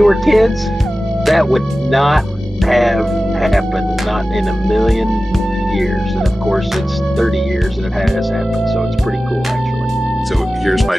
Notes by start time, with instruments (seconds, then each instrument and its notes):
Already playing: analog synth bass F#1, tine electric piano F#3 G#3 E4 B4, tonewheel organ F#3 E4 F#4 C#5, soft synth lead A5
0.34 soft synth lead G#5, closed hi-hat
0.80 analog synth bass A1, kick, closed hi-hat
0.85 soft synth lead E5
1.26 analog synth bass C#2, soft synth lead C#5, clap, closed hi-hat
1.70 closed hi-hat
2.16 analog synth bass G1, kick, closed hi-hat
2.59 analog synth bass F#1, tine electric piano F#3 E4, kick, closed hi-hat
2.64 tine electric piano G#3 B4, soft synth lead E5
3.07 closed hi-hat
3.53 analog synth bass G#1, soft synth lead F#5, kick, closed hi-hat
3.98 soft synth lead G#5, clap, closed hi-hat
4.43 closed hi-hat
4.89 analog synth bass G1, soft synth lead A5, kick, closed hi-hat
5.31 tine electric piano F#3 E4, kick, closed hi-hat
5.36 analog synth bass F#1, tine electric piano G#3 B4, soft synth lead A5
5.74 soft synth lead G5
5.80 soft synth lead G#5, closed hi-hat
6.20 soft synth lead D#5
6.25 analog synth bass A1, soft synth lead E5, kick, closed hi-hat
6.71 analog synth bass C#2, soft synth lead C#5, clap, closed hi-hat
7.16 closed hi-hat
7.62 analog synth bass A#1, kick, closed hi-hat
8.04 analog synth bass A1, tine electric piano A3 G4, tonewheel organ A3 C4 G4, kick, closed hi-hat
8.10 tine electric piano B4 C5, soft synth lead E5
8.53 closed hi-hat
8.98 analog synth bass B1, soft synth lead G5, kick, closed hi-hat
9.44 soft synth lead A5, clap, closed hi-hat
9.89 closed hi-hat
10.34 analog synth bass A#1, kick, closed hi-hat
10.39 soft synth lead F#5
10.77 tine electric piano A3 G4, kick, closed hi-hat
10.81 analog synth bass A1, tine electric piano B4 D5, soft synth lead G5